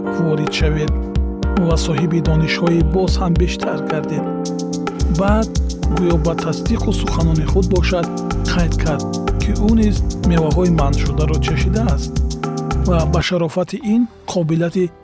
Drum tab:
SH |----------------|----------------|xxxxxx-xxxxxxxxx|xxxxxxxxxxxxxxxx|
SD |---r-------r--r-|---r------r-r---|---r-------rr-r-|---r------r-r---|
BD |----o-o-o-o-o---|o---o-o-o-------|----o-o-o-o-o---|o---o-o-o-------|

SH |xxxxxxxxxxxxxxxx|xxxxxxxxxxxxxxxx|
SD |---r-------r--r-|---r------r-r---|
BD |----o-o-o-o-o---|o---o-o-o-------|